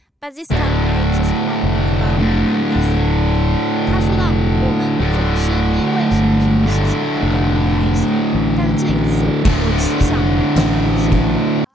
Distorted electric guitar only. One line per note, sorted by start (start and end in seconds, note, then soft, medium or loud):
0.50 2.21 D2 medium
0.50 2.16 A2 medium
0.50 2.18 D3 loud
2.19 4.98 D2 medium
2.19 4.96 A2 medium
2.19 5.01 D3 medium
4.99 6.63 D2 loud
4.99 6.64 A2 loud
4.99 6.64 D3 loud
6.66 9.43 D2 medium
6.66 9.42 A2 medium
6.66 9.41 D3 medium
9.44 11.64 D2 loud
9.44 11.64 A2 loud
9.44 11.64 D3 loud